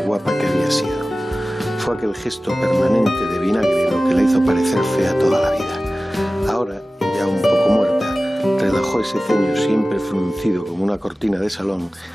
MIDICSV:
0, 0, Header, 1, 3, 480
1, 0, Start_track
1, 0, Tempo, 558659
1, 221, Time_signature, 4, 2, 24, 8
1, 3580, Tempo, 566572
1, 9105, End_track
2, 0, Start_track
2, 0, Title_t, "Steel-string acoustic guitar"
2, 0, Program_c, 0, 25
2, 0, Note_on_c, 0, 55, 54
2, 0, Note_on_c, 0, 60, 42
2, 0, Note_on_c, 0, 74, 93
2, 219, Note_on_c, 0, 50, 47
2, 223, Note_off_c, 0, 55, 0
2, 226, Note_off_c, 0, 74, 0
2, 238, Note_on_c, 0, 72, 98
2, 469, Note_on_c, 0, 69, 42
2, 696, Note_off_c, 0, 50, 0
2, 710, Note_off_c, 0, 72, 0
2, 712, Note_off_c, 0, 69, 0
2, 723, Note_on_c, 0, 69, 68
2, 948, Note_off_c, 0, 60, 0
2, 952, Note_on_c, 0, 66, 42
2, 1414, Note_off_c, 0, 66, 0
2, 1425, Note_on_c, 0, 66, 59
2, 2113, Note_off_c, 0, 66, 0
2, 2138, Note_off_c, 0, 69, 0
2, 2142, Note_on_c, 0, 72, 95
2, 2153, Note_on_c, 0, 48, 50
2, 2392, Note_on_c, 0, 67, 42
2, 2617, Note_off_c, 0, 48, 0
2, 2620, Note_off_c, 0, 72, 0
2, 2630, Note_on_c, 0, 75, 109
2, 3104, Note_off_c, 0, 75, 0
2, 3117, Note_on_c, 0, 74, 97
2, 3348, Note_off_c, 0, 74, 0
2, 3355, Note_on_c, 0, 60, 59
2, 3360, Note_on_c, 0, 72, 81
2, 3830, Note_off_c, 0, 72, 0
2, 3839, Note_on_c, 0, 69, 65
2, 4040, Note_off_c, 0, 60, 0
2, 4069, Note_off_c, 0, 69, 0
2, 4071, Note_on_c, 0, 48, 54
2, 4077, Note_on_c, 0, 55, 36
2, 4081, Note_on_c, 0, 63, 36
2, 4086, Note_off_c, 0, 67, 0
2, 4086, Note_on_c, 0, 72, 82
2, 4089, Note_on_c, 0, 67, 41
2, 4316, Note_off_c, 0, 67, 0
2, 4319, Note_on_c, 0, 67, 44
2, 4540, Note_off_c, 0, 48, 0
2, 4545, Note_off_c, 0, 55, 0
2, 4548, Note_off_c, 0, 72, 0
2, 4551, Note_on_c, 0, 74, 83
2, 4784, Note_off_c, 0, 74, 0
2, 4792, Note_on_c, 0, 75, 82
2, 5272, Note_on_c, 0, 55, 55
2, 5504, Note_off_c, 0, 55, 0
2, 5968, Note_off_c, 0, 67, 0
2, 5969, Note_off_c, 0, 63, 0
2, 5991, Note_on_c, 0, 70, 92
2, 5994, Note_off_c, 0, 75, 0
2, 5994, Note_on_c, 0, 43, 48
2, 6241, Note_on_c, 0, 60, 41
2, 6351, Note_on_c, 0, 74, 93
2, 6467, Note_off_c, 0, 43, 0
2, 6718, Note_off_c, 0, 60, 0
2, 6733, Note_on_c, 0, 60, 42
2, 6833, Note_off_c, 0, 70, 0
2, 6833, Note_off_c, 0, 74, 0
2, 6836, Note_on_c, 0, 75, 87
2, 6959, Note_off_c, 0, 75, 0
2, 6959, Note_on_c, 0, 74, 87
2, 7196, Note_on_c, 0, 55, 57
2, 7436, Note_off_c, 0, 74, 0
2, 7446, Note_on_c, 0, 72, 84
2, 7810, Note_on_c, 0, 70, 73
2, 7909, Note_off_c, 0, 72, 0
2, 7911, Note_off_c, 0, 55, 0
2, 7916, Note_on_c, 0, 50, 51
2, 7919, Note_off_c, 0, 70, 0
2, 7920, Note_off_c, 0, 60, 0
2, 7920, Note_on_c, 0, 72, 77
2, 7923, Note_on_c, 0, 66, 33
2, 7928, Note_on_c, 0, 69, 35
2, 8161, Note_off_c, 0, 69, 0
2, 8164, Note_on_c, 0, 69, 43
2, 8386, Note_off_c, 0, 50, 0
2, 8636, Note_off_c, 0, 69, 0
2, 8639, Note_on_c, 0, 69, 44
2, 9097, Note_off_c, 0, 66, 0
2, 9105, Note_off_c, 0, 69, 0
2, 9105, Note_off_c, 0, 72, 0
2, 9105, End_track
3, 0, Start_track
3, 0, Title_t, "Muted steel-string acoustic guitar strokes"
3, 707, Note_on_c, 9, 29, 53
3, 793, Note_off_c, 9, 29, 0
3, 1673, Note_on_c, 9, 29, 61
3, 1759, Note_off_c, 9, 29, 0
3, 2621, Note_on_c, 9, 29, 64
3, 2707, Note_off_c, 9, 29, 0
3, 3601, Note_on_c, 9, 29, 53
3, 3686, Note_off_c, 9, 29, 0
3, 4549, Note_on_c, 9, 29, 60
3, 4634, Note_off_c, 9, 29, 0
3, 5511, Note_on_c, 9, 29, 56
3, 5596, Note_off_c, 9, 29, 0
3, 6478, Note_on_c, 9, 29, 55
3, 6562, Note_off_c, 9, 29, 0
3, 7436, Note_on_c, 9, 29, 58
3, 7520, Note_off_c, 9, 29, 0
3, 8396, Note_on_c, 9, 29, 57
3, 8481, Note_off_c, 9, 29, 0
3, 9105, End_track
0, 0, End_of_file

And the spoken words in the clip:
guapa que había sido. Fue aquel gesto permanente de vinagre lo que la hizo parecer fea toda la vida. Ahora, ya un poco muerta, relajó ese ceño siempre fruncido como una cortina de salón